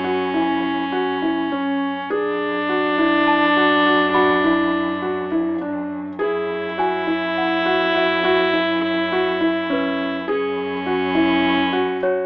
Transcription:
<<
  \new Staff \with { instrumentName = "Celesta" } { \time 7/8 \key e \mixolydian \tempo 4 = 103 r8 gis''4. r4. | r2 a''4. | b''4. r2 | r4 gis''4 fis''8 fis''8 e''8~ |
e''4 r4. b'4~ | b'8 r2 r8 cis''8 | }
  \new Staff \with { instrumentName = "Felt piano" } { \time 7/8 \key e \mixolydian fis'8 e'4 fis'8 e'8 cis'4 | gis'4 fis'8 e'4 fis'8 fis'8 | fis'8 e'4 fis'8 e'8 d'4 | gis'4 fis'8 e'4 fis'8 fis'8 |
fis'8 e'4 fis'8 e'8 cis'4 | gis'4 fis'8 e'4 fis'8 fis'8 | }
  \new Staff \with { instrumentName = "Viola" } { \time 7/8 \key e \mixolydian cis'2.~ cis'8 | d'2.~ d'8~ | d'2. r8 | e'2.~ e'8~ |
e'2.~ e'8 | cis'2.~ cis'8 | }
  \new Staff \with { instrumentName = "Cello" } { \clef bass \time 7/8 \key e \mixolydian fis,2.~ fis,8 | fis,2.~ fis,8~ | fis,2.~ fis,8 | fis,2.~ fis,8~ |
fis,2.~ fis,8 | fis,2.~ fis,8 | }
>>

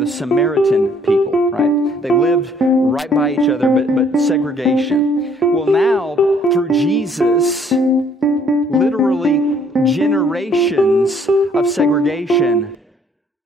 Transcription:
\new Staff \with { instrumentName = "Tine electric piano" } { \time 5/4 \key g \minor \tempo 4 = 118 r8 f'8 g'4 g'8 f'8 d'4 f'4 | c'4 d'8 d'8 c'8 c'8 d'4 c'8 d'8~ | d'8 f'8 g'4 g'8 f'8 d'4 f'4 | c'4 d'8 d'8 c'8 c'8 d'4 c'8 d'8~ |
d'8 f'8 g'4 g'8 f'8 d'4 f'4 | }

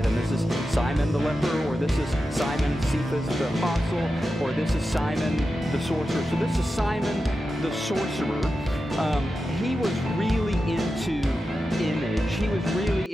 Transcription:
<<
  \new Staff \with { instrumentName = "Lead electric guitar" } { \time 4/4 \key a \minor \tempo 4 = 128 r1 | r1 | r8 d''8 c''8 d''8 c''8 d''8 c''8 b'8~ | b'8 r4 a''8 d'''8 a''8 e''8 g''8 |
d''8 a'8 c''8 a'8 d'8 g'8 d'8 f'8 | r4. a''8 d'''8 a''8 e''8 g''8 | r8 d''8 c''8 d''8 c''8 d''8 c''8 b'8 | }
  \new Staff \with { instrumentName = "Tonewheel organ" } { \time 4/4 \key a \minor <e a c' e'>1~ | <e a c' e'>1 | r1 | r1 |
r1 | r1 | r1 | }
  \new Staff \with { instrumentName = "Overdriven electric guitar" } { \clef bass \time 4/4 \key a \minor a,8 a,8 c8 a,8 a,8 d8 dis8 a,8 | c8 d8 c8 d8 c4 d8 a,8 | <a, e a c' e'>4. <a, e a c' e'>2 <e g b e'>8~ | <e g b e'>4 <e g b e'>2~ <e g b e'>8 <d a d' f'>8~ |
<d a d' f'>4 <d a d' f'>2~ <d a d' f'>8 <f a c' f'>8~ | <f a c' f'>4 <f a c' f'>2~ <f a c' f'>8 r8 | <a, e a c' e'>4. <a, e a c' e'>2 <e g b e'>8 | }
  \new Staff \with { instrumentName = "Picked electric bass" } { \clef bass \time 4/4 \key a \minor a,,8 a,,8 c,8 a,,8 a,,8 d,8 dis,8 a,,8 | c,8 d,8 c,8 d,8 c,4 d,8 a,,8 | a,,8 e,8 a,,8 a,,8 a,,8 a,,8 e,,8 e,,8 | e,,8 e,,8 e,,8 a,,8 r8 g,,8 d,8 d,8 |
d,8 a,8 d,8 d,8 d,8 d,8 a,,8 f,,8 | f,,8 f,,8 f,,8 a,,8 f,,8 a,,8 d,8 gis,,8 | a,,8 e,8 a,,8 a,,8 a,,8 a,,8 d,8 e,,8 | }
  \new DrumStaff \with { instrumentName = "Drums" } \drummode { \time 4/4 <hho bd>4 <hho sn>8 bd8 <hho bd>4 <hho sn>4 | <hho bd>8 bd8 <hho sn>8 bd8 <hho bd>4 <hho sn>8 sn16 sn16 | <hho bd>4 <hho sn>4 <hho bd>8 bd8 <hho sn>8 bd8 | hho4 <hho sn>4 <hho bd>8 bd8 <hho sn>8 bd8 |
hho4 <hho sn>4 <hho bd>8 bd8 <hho sn>8 bd8 | hho4 <hho sn>4 <hho bd>8 bd8 <hho sn>4 | <hho bd>4 <hho sn>4 <hho bd>8 bd8 <hho sn>8 bd8 | }
>>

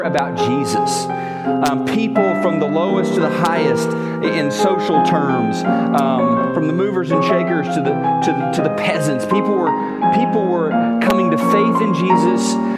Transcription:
<<
  \new Staff \with { instrumentName = "Grand piano" } { \time 3/4 \key f \minor \tempo 4 = 85 c''8 aes'8 aes''8 g''8 f''4 | e''4. c''8 bes'4 | c''8 aes'8 aes''8 g''8 f''8. des''16 | c''4 des''16 e''16 g''16 f''16 g''16 aes''16 g''16 f''16 |
ees''8 c''8 c'''8 bes''8 aes''4 | f''8 des''8 des'''8 c'''8 bes''4 | }
  \new Staff \with { instrumentName = "Grand piano" } { \time 3/4 \key f \minor f,4 <c c' aes'>4 <c c' aes'>4 | g,4 <e bes g'>4 <e bes g'>4 | aes,4 <f c' f'>4 <bes, f des' g'>4 | c4 <f c' aes'>4 <c e c' g'>4 |
aes,4 <ees c' aes'>4 <aes, f c' c''>4 | bes,4 <f des' bes'>4 <bes, g des' bes'>4 | }
>>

